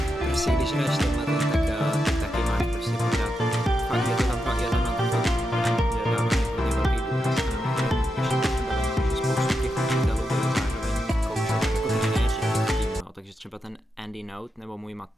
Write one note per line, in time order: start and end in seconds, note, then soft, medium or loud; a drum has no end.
0.00 0.12 D2 loud
0.00 0.34 E3 medium
0.00 0.34 A3 medium
0.00 0.35 D4 medium
0.00 0.35 E4 medium
0.00 0.23 G4 loud
0.00 6.54 D5 medium
0.00 2.29 E5 medium
0.00 2.29 A5 medium
0.00 2.29 E6 medium
0.08 closed hi-hat medium
0.21 0.38 C#2 medium
0.21 0.48 F4 loud
0.34 closed hi-hat medium
0.47 0.65 D2 loud
0.47 0.81 E3 medium
0.47 0.81 A3 medium
0.47 0.81 D4 medium
0.47 0.81 E4 medium
0.47 0.75 E4 medium
0.47 kick loud
0.60 closed hi-hat medium
0.74 0.83 D3 loud
0.74 1.23 D4 medium
0.87 0.96 D3 medium
0.87 1.21 E3 medium
0.87 1.21 A3 medium
0.87 1.21 D4 medium
0.87 1.21 G4 medium
0.87 closed hi-hat medium
1.00 1.18 D2 loud
1.00 kick loud
1.00 snare medium
1.00 clap loud
1.14 closed hi-hat medium
1.27 1.36 D3 loud
1.27 1.72 E3 medium
1.27 1.72 A3 medium
1.27 1.53 D4 medium
1.27 1.72 D4 medium
1.27 1.72 E4 medium
1.40 1.49 D3 loud
1.40 clap medium
1.40 closed hi-hat medium
1.54 1.71 D2 loud
1.54 2.29 E4 medium
1.54 kick loud
1.67 closed hi-hat medium
1.80 1.89 D3 loud
1.80 2.33 E3 medium
1.80 2.33 A3 medium
1.80 2.32 D4 medium
1.80 2.33 E4 medium
1.93 2.02 D3 loud
1.93 closed hi-hat medium
2.07 2.24 D2 loud
2.07 kick loud
2.07 snare medium
2.07 clap loud
2.20 closed hi-hat medium
2.33 2.68 A#1 loud
2.33 2.89 F3 medium
2.33 2.89 A#3 medium
2.33 2.89 D4 medium
2.33 2.89 F4 loud
2.33 6.54 A#4 medium
2.33 6.54 D6 medium
2.46 closed hi-hat medium
2.60 3.15 F4 loud
2.60 kick loud
2.73 closed hi-hat medium
2.86 2.95 A#2 loud
2.99 3.08 A#2 loud
2.99 3.33 F3 medium
2.99 3.33 A#3 medium
2.99 3.33 D4 medium
2.99 3.33 F4 medium
2.99 closed hi-hat medium
3.13 3.30 A#1 loud
3.13 3.40 A#4 loud
3.13 kick loud
3.13 snare medium
3.13 clap loud
3.26 closed hi-hat medium
3.39 3.48 A#2 loud
3.39 3.84 F3 medium
3.39 3.84 A#3 medium
3.39 3.84 D4 medium
3.39 3.84 F4 medium
3.39 3.66 A4 loud
3.53 3.61 A#2 loud
3.53 clap medium
3.53 closed hi-hat medium
3.66 3.83 A#1 loud
3.66 3.92 G4 loud
3.66 kick loud
3.79 closed hi-hat medium
3.92 4.01 A#2 loud
3.92 4.59 F3 medium
3.92 4.59 A#3 medium
3.92 4.59 D4 medium
3.92 4.59 F4 medium
3.92 4.42 G4 loud
4.06 4.14 A#2 medium
4.06 closed hi-hat medium
4.19 4.37 A#1 loud
4.19 kick loud
4.19 snare medium
4.19 clap loud
4.33 closed hi-hat medium
4.46 4.63 A1 medium
4.46 4.71 F4 medium
4.59 closed hi-hat medium
4.72 4.89 A#1 loud
4.72 5.06 F3 medium
4.72 5.06 A#3 medium
4.72 5.06 D4 medium
4.72 4.99 F4 medium
4.72 5.06 F4 medium
4.72 kick loud
4.85 closed hi-hat medium
4.99 5.07 A#2 medium
4.99 5.25 G4 loud
5.12 5.21 A#2 loud
5.12 5.45 F3 medium
5.12 5.45 A#3 medium
5.12 5.46 D4 medium
5.12 5.46 E4 medium
5.12 closed hi-hat medium
5.25 5.42 A#1 loud
5.25 5.51 F4 medium
5.25 kick loud
5.25 snare medium
5.25 clap loud
5.39 closed hi-hat medium
5.52 5.60 A#2 loud
5.52 5.96 F3 medium
5.52 5.96 A#3 medium
5.52 5.96 D4 medium
5.52 5.97 F4 medium
5.52 5.78 F4 medium
5.65 5.74 A#2 loud
5.65 clap medium
5.65 closed hi-hat medium
5.78 5.96 A#1 loud
5.78 6.04 A#4 loud
5.78 kick loud
5.92 closed hi-hat medium
6.05 6.14 A#2 loud
6.05 6.58 F3 medium
6.05 6.58 A#3 medium
6.05 6.58 D4 medium
6.05 6.58 F4 medium
6.05 6.85 A#4 loud
6.18 6.27 A#2 loud
6.18 closed hi-hat medium
6.32 6.49 A#1 loud
6.32 kick loud
6.32 snare medium
6.32 clap loud
6.45 closed hi-hat medium
6.58 6.93 C2 loud
6.58 7.14 E3 medium
6.58 7.14 G3 medium
6.58 7.14 C4 medium
6.58 7.14 E4 medium
6.58 11.05 C5 medium
6.58 13.00 E5 medium
6.58 11.05 G5 medium
6.58 8.68 E6 medium
6.71 closed hi-hat medium
6.85 7.38 G4 loud
6.85 kick loud
6.98 closed hi-hat soft
7.11 7.20 C3 loud
7.24 7.33 C3 medium
7.24 7.58 E3 medium
7.24 7.58 G3 medium
7.24 7.58 C4 medium
7.24 7.58 E4 medium
7.24 closed hi-hat medium
7.37 7.55 C2 loud
7.37 7.91 A#4 medium
7.37 kick loud
7.37 snare medium
7.37 clap medium
7.37 clap loud
7.51 closed hi-hat medium
7.64 7.73 C3 loud
7.64 8.09 E3 medium
7.64 8.09 G3 medium
7.64 8.09 C4 medium
7.64 8.09 E4 medium
7.78 7.86 C3 loud
7.78 clap medium
7.78 closed hi-hat medium
7.91 8.08 C2 loud
7.91 8.30 A4 loud
7.91 kick loud
8.04 closed hi-hat medium
8.17 8.26 C3 loud
8.17 8.84 E3 medium
8.17 8.84 G3 medium
8.17 8.84 C4 medium
8.17 8.84 E4 medium
8.30 8.39 C3 medium
8.30 8.69 G4 medium
8.30 closed hi-hat medium
8.44 8.61 C2 loud
8.44 kick loud
8.44 snare medium
8.44 clap loud
8.44 clap medium
8.57 closed hi-hat medium
8.70 8.88 B1 medium
8.70 10.26 G4 medium
8.70 11.07 D6 loud
8.84 closed hi-hat medium
8.97 9.14 C2 loud
8.97 9.30 E3 medium
8.97 9.30 G3 medium
8.97 9.30 C4 medium
8.97 9.31 E4 medium
8.97 kick loud
9.10 closed hi-hat medium
9.24 9.32 C3 loud
9.24 open hi-hat medium
9.37 9.45 C3 loud
9.37 9.70 E3 medium
9.37 9.70 G3 medium
9.37 9.70 C4 medium
9.37 9.70 G4 loud
9.37 closed hi-hat medium
9.50 9.67 C2 loud
9.50 kick loud
9.50 snare medium
9.50 clap loud
9.50 clap medium
9.63 closed hi-hat medium
9.76 9.85 C3 loud
9.76 10.21 E3 medium
9.76 10.21 G3 medium
9.76 10.21 C4 medium
9.76 10.21 E4 loud
9.76 open hi-hat medium
9.90 10.05 C3 loud
9.90 clap medium
9.90 closed hi-hat medium
10.03 10.21 C2 loud
10.03 kick loud
10.16 closed hi-hat medium
10.30 10.38 C3 loud
10.30 10.96 E3 medium
10.30 10.96 G3 medium
10.30 10.97 C4 medium
10.30 10.97 E4 loud
10.30 open hi-hat medium
10.43 10.52 C3 loud
10.43 closed hi-hat medium
10.56 10.74 C2 loud
10.56 kick loud
10.56 snare medium
10.56 clap loud
10.56 clap medium
10.70 closed hi-hat medium
10.83 11.00 G#1 loud
10.83 open hi-hat medium
10.96 closed hi-hat medium
11.09 11.27 A1 loud
11.09 11.43 E3 medium
11.09 11.43 A3 medium
11.09 11.43 C#4 medium
11.09 11.35 E4 loud
11.09 11.43 E4 medium
11.09 13.00 C#5 medium
11.09 13.00 A5 medium
11.09 13.00 E6 medium
11.09 kick loud
11.09 shaker medium
11.23 closed hi-hat medium
11.23 shaker medium
11.36 11.44 A2 loud
11.36 11.62 G4 loud
11.36 open hi-hat medium
11.36 shaker medium
11.49 11.58 A2 loud
11.49 11.82 E3 medium
11.49 11.83 A3 medium
11.49 11.83 C#4 medium
11.49 11.83 E4 medium
11.49 closed hi-hat medium
11.49 shaker medium
11.62 11.80 A1 loud
11.62 12.16 A4 loud
11.62 kick loud
11.62 snare medium
11.62 clap medium
11.62 shaker medium
11.76 closed hi-hat medium
11.76 shaker medium
11.89 11.98 A2 loud
11.89 12.34 E3 medium
11.89 12.34 A3 medium
11.89 12.34 C#4 medium
11.89 12.34 E4 medium
11.89 open hi-hat medium
11.89 shaker medium
12.02 12.11 A2 loud
12.02 clap medium
12.02 closed hi-hat medium
12.02 shaker medium
12.16 12.33 A1 loud
12.16 12.41 G4 loud
12.16 kick loud
12.16 shaker medium
12.29 closed hi-hat medium
12.29 shaker medium
12.42 12.51 A2 loud
12.42 13.00 E3 medium
12.42 13.00 A3 medium
12.42 13.00 C#4 medium
12.42 13.00 E4 medium
12.42 12.68 G4 loud
12.42 open hi-hat medium
12.42 shaker medium
12.55 12.64 A2 loud
12.55 closed hi-hat medium
12.55 shaker medium
12.68 12.86 A1 loud
12.68 13.00 A4 loud
12.68 kick loud
12.68 snare medium
12.68 clap loud
12.68 clap medium
12.68 shaker medium
12.82 closed hi-hat medium
12.82 shaker medium
12.95 13.00 G#1 medium
12.95 open hi-hat medium
12.95 shaker medium